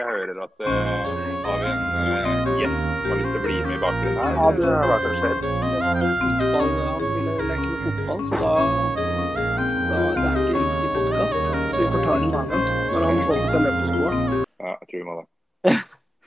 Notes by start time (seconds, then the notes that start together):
Already playing: C#5
0.65 A#1 C#4 C5
0.85 C5
1.05 F2 G#4 C#5
1.26 C#4
1.44 A#1 G#4 D#5
1.63 C4 F5
1.85 F2
2.06 F4
2.24 A#1 C4 D#5
2.46 G4 C#5
2.64 D#2 C#4 A#4
3.04 A#1 G4
3.25 C#4 C5
3.44 D#2 A#4
3.65 C#4 G4
3.84 A#1 A#4
4.03 G4 A#4
4.23 D#2 C#4
4.44 G#4
4.63 A#1 C#4
4.83 C5
5.02 F2 G#4
5.22 C#4
5.41 A#1 G#4 C#5
5.62 C4 D#5
5.81 F2 F5
5.95 G5
6.01 F4 F5
6.21 A#1 C4
6.40 G4 D#5
6.60 C#2 C#4 C#5
7.00 G#1 G#4 C#5
7.20 C#4
7.39 C#2 G#4 A#4
7.58 C#4
7.79 G#1
7.98 G1 G#4
8.19 G#1 C#4
8.38 A#1 G#4
8.56 A#1 C#3 G#3 A#3 C#4 D#4 C#5
8.96 F2 G#4 D#5
9.18 C#4
9.36 A#1 G#4 F5
9.58 C4 G5
9.77 F2
9.97 F4
10.16 C#2 C4 F5
10.35 G4 D#5
10.54 D#2 G3 C#4 C#5
10.95 A#1 G4
11.12 C#4 D#5
11.32 D#2 A#4 C#5
11.53 C#4 A#4
11.73 A#1 C#5
11.90 G4 C#5
12.13 D#2 C#4
12.33 G#4
12.50 A#1 G#3 A#3 C#4 C5
12.89 F2 G#4 C#5
13.13 C#4
13.31 A#1 G#4 D#5
13.49 F5
13.53 C4
13.71 F2
13.88 F5
13.93 F4
14.09 A#1 C4 D#5
14.28 C#5
14.32 G4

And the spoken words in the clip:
Jeg hører at uh, har vi en uh, gjest som har lyst til å bli med i bakgrunnen her? Ja, det- eller hva det som skjer? Det var fotball. Han ville leke med fotball, så da, da Det er ikke riktig podkast, så vi får ta det en annen gang. Når han får på seg løpeskoa. Ja, jeg tror vi må det.